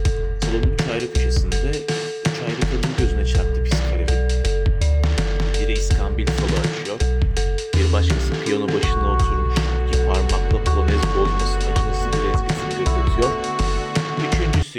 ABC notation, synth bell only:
X:1
M:4/4
L:1/16
Q:"Swing 16ths" 1/4=82
K:Bm
V:1 name="Synth bell"
A z A2 A2 A z A2 A2 A z A2 | A2 A z d2 A2 A z d2 A2 A z | A2 A2 A z A2 A z C z G A C A | A2 A z A2 A2 A z A2 A2 A z |
A2 A2 A z A2 A2 A z A2 A2 |]